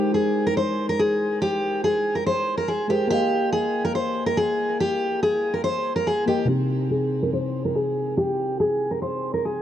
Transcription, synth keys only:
0, 0, Header, 1, 2, 480
1, 0, Start_track
1, 0, Key_signature, -3, "minor"
1, 0, Tempo, 422535
1, 1609, Time_signature, 4, 2, 24, 8
1, 10924, End_track
2, 0, Start_track
2, 0, Title_t, "Synth keys"
2, 0, Program_c, 0, 88
2, 0, Control_c, 0, 64, 127
2, 0, Note_on_c, 0, 56, 71
2, 0, Note_on_c, 0, 63, 63
2, 0, Note_on_c, 0, 70, 62
2, 0, Note_on_c, 0, 72, 77
2, 3225, Note_off_c, 0, 56, 0
2, 3238, Note_off_c, 0, 63, 0
2, 3250, Note_off_c, 0, 70, 0
2, 3262, Note_off_c, 0, 72, 0
2, 3270, Note_on_c, 0, 56, 54
2, 3282, Note_on_c, 0, 68, 49
2, 3295, Note_on_c, 0, 70, 49
2, 3306, Note_on_c, 0, 72, 59
2, 3492, Note_on_c, 0, 58, 73
2, 3503, Note_off_c, 0, 70, 0
2, 3516, Note_on_c, 0, 70, 62
2, 3519, Note_off_c, 0, 56, 0
2, 3525, Note_off_c, 0, 68, 0
2, 3538, Note_off_c, 0, 72, 0
2, 3541, Note_on_c, 0, 75, 62
2, 3545, Control_c, 0, 64, 0
2, 3566, Note_on_c, 0, 77, 79
2, 3754, Control_c, 0, 64, 127
2, 7065, Note_off_c, 0, 58, 0
2, 7077, Note_off_c, 0, 70, 0
2, 7089, Note_off_c, 0, 75, 0
2, 7102, Note_off_c, 0, 77, 0
2, 7112, Note_on_c, 0, 58, 56
2, 7125, Note_on_c, 0, 70, 50
2, 7136, Note_on_c, 0, 75, 48
2, 7150, Note_on_c, 0, 79, 57
2, 7330, Note_on_c, 0, 48, 64
2, 7355, Note_on_c, 0, 60, 62
2, 7360, Note_off_c, 0, 58, 0
2, 7367, Note_off_c, 0, 70, 0
2, 7373, Note_off_c, 0, 75, 0
2, 7379, Note_off_c, 0, 79, 0
2, 7380, Note_on_c, 0, 63, 65
2, 7382, Control_c, 0, 64, 0
2, 7572, Control_c, 0, 64, 127
2, 10924, Note_off_c, 0, 48, 0
2, 10924, Note_off_c, 0, 60, 0
2, 10924, Note_off_c, 0, 63, 0
2, 10924, End_track
0, 0, End_of_file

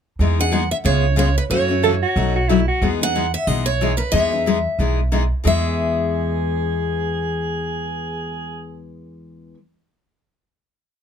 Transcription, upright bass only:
0, 0, Header, 1, 2, 480
1, 0, Start_track
1, 0, Key_signature, 4, "major"
1, 0, Tempo, 328048
1, 274, Time_signature, 4, 2, 24, 8
1, 16130, End_track
2, 0, Start_track
2, 0, Title_t, "Upright bass"
2, 0, Program_c, 0, 32
2, 281, Note_on_c, 0, 40, 79
2, 1044, Note_off_c, 0, 40, 0
2, 1240, Note_on_c, 0, 37, 87
2, 2004, Note_off_c, 0, 37, 0
2, 2192, Note_on_c, 0, 42, 80
2, 2959, Note_off_c, 0, 42, 0
2, 3158, Note_on_c, 0, 35, 84
2, 3924, Note_off_c, 0, 35, 0
2, 4121, Note_on_c, 0, 40, 88
2, 4887, Note_off_c, 0, 40, 0
2, 5080, Note_on_c, 0, 35, 86
2, 5848, Note_off_c, 0, 35, 0
2, 6038, Note_on_c, 0, 40, 88
2, 6808, Note_off_c, 0, 40, 0
2, 7004, Note_on_c, 0, 35, 78
2, 7773, Note_off_c, 0, 35, 0
2, 7973, Note_on_c, 0, 40, 89
2, 13948, Note_off_c, 0, 40, 0
2, 16130, End_track
0, 0, End_of_file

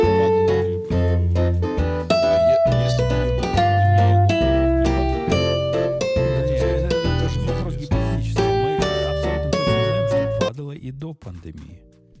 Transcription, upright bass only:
0, 0, Header, 1, 2, 480
1, 0, Start_track
1, 0, Tempo, 437637
1, 42, Time_signature, 4, 2, 24, 8
1, 11505, End_track
2, 0, Start_track
2, 0, Title_t, "Upright bass"
2, 0, Program_c, 0, 32
2, 33, Note_on_c, 0, 42, 77
2, 805, Note_off_c, 0, 42, 0
2, 993, Note_on_c, 0, 41, 76
2, 1765, Note_off_c, 0, 41, 0
2, 1945, Note_on_c, 0, 40, 78
2, 2721, Note_off_c, 0, 40, 0
2, 2909, Note_on_c, 0, 35, 76
2, 3683, Note_off_c, 0, 35, 0
2, 3873, Note_on_c, 0, 43, 78
2, 4646, Note_off_c, 0, 43, 0
2, 4830, Note_on_c, 0, 36, 68
2, 5604, Note_off_c, 0, 36, 0
2, 5787, Note_on_c, 0, 29, 76
2, 6562, Note_off_c, 0, 29, 0
2, 6757, Note_on_c, 0, 36, 74
2, 7528, Note_off_c, 0, 36, 0
2, 7725, Note_on_c, 0, 28, 74
2, 8492, Note_off_c, 0, 28, 0
2, 8675, Note_on_c, 0, 33, 85
2, 9446, Note_off_c, 0, 33, 0
2, 9632, Note_on_c, 0, 38, 76
2, 10404, Note_off_c, 0, 38, 0
2, 10600, Note_on_c, 0, 33, 82
2, 11369, Note_off_c, 0, 33, 0
2, 11505, End_track
0, 0, End_of_file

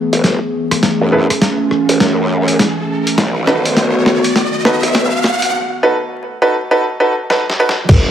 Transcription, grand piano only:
0, 0, Header, 1, 2, 480
1, 0, Start_track
1, 0, Tempo, 588235
1, 676, Time_signature, 4, 2, 24, 8
1, 6617, End_track
2, 0, Start_track
2, 0, Title_t, "Grand piano"
2, 0, Program_c, 0, 0
2, 915, Note_on_c, 0, 64, 74
2, 916, Note_on_c, 0, 68, 68
2, 916, Note_on_c, 0, 71, 80
2, 917, Note_on_c, 0, 69, 68
2, 1006, Note_off_c, 0, 64, 0
2, 1006, Note_off_c, 0, 68, 0
2, 1007, Note_off_c, 0, 69, 0
2, 1007, Note_off_c, 0, 71, 0
2, 2836, Note_on_c, 0, 63, 90
2, 2836, Note_on_c, 0, 66, 82
2, 2836, Note_on_c, 0, 69, 81
2, 2836, Note_on_c, 0, 71, 98
2, 2926, Note_off_c, 0, 63, 0
2, 2927, Note_off_c, 0, 66, 0
2, 2927, Note_off_c, 0, 69, 0
2, 2927, Note_off_c, 0, 71, 0
2, 3794, Note_on_c, 0, 63, 92
2, 3795, Note_on_c, 0, 69, 85
2, 3796, Note_on_c, 0, 66, 83
2, 3796, Note_on_c, 0, 71, 105
2, 3886, Note_off_c, 0, 63, 0
2, 3886, Note_off_c, 0, 66, 0
2, 3886, Note_off_c, 0, 69, 0
2, 3886, Note_off_c, 0, 71, 0
2, 4757, Note_on_c, 0, 66, 91
2, 4757, Note_on_c, 0, 69, 90
2, 4758, Note_on_c, 0, 63, 97
2, 4758, Note_on_c, 0, 71, 107
2, 4847, Note_off_c, 0, 63, 0
2, 4847, Note_off_c, 0, 66, 0
2, 4847, Note_off_c, 0, 69, 0
2, 4848, Note_off_c, 0, 71, 0
2, 5237, Note_on_c, 0, 63, 100
2, 5237, Note_on_c, 0, 66, 94
2, 5237, Note_on_c, 0, 69, 93
2, 5237, Note_on_c, 0, 71, 110
2, 5327, Note_off_c, 0, 63, 0
2, 5327, Note_off_c, 0, 66, 0
2, 5327, Note_off_c, 0, 69, 0
2, 5327, Note_off_c, 0, 71, 0
2, 5475, Note_on_c, 0, 63, 102
2, 5476, Note_on_c, 0, 66, 93
2, 5476, Note_on_c, 0, 69, 90
2, 5476, Note_on_c, 0, 71, 114
2, 5566, Note_off_c, 0, 63, 0
2, 5567, Note_off_c, 0, 66, 0
2, 5567, Note_off_c, 0, 69, 0
2, 5567, Note_off_c, 0, 71, 0
2, 5713, Note_on_c, 0, 63, 100
2, 5713, Note_on_c, 0, 66, 91
2, 5713, Note_on_c, 0, 69, 92
2, 5713, Note_on_c, 0, 71, 110
2, 5805, Note_off_c, 0, 63, 0
2, 5805, Note_off_c, 0, 66, 0
2, 5805, Note_off_c, 0, 69, 0
2, 5805, Note_off_c, 0, 71, 0
2, 5958, Note_on_c, 0, 66, 93
2, 5958, Note_on_c, 0, 69, 93
2, 5959, Note_on_c, 0, 71, 115
2, 5960, Note_on_c, 0, 63, 104
2, 6048, Note_off_c, 0, 66, 0
2, 6048, Note_off_c, 0, 69, 0
2, 6048, Note_off_c, 0, 71, 0
2, 6049, Note_off_c, 0, 63, 0
2, 6200, Note_on_c, 0, 63, 104
2, 6200, Note_on_c, 0, 69, 97
2, 6200, Note_on_c, 0, 71, 116
2, 6201, Note_on_c, 0, 66, 94
2, 6288, Note_off_c, 0, 63, 0
2, 6289, Note_off_c, 0, 66, 0
2, 6289, Note_off_c, 0, 69, 0
2, 6289, Note_off_c, 0, 71, 0
2, 6617, End_track
0, 0, End_of_file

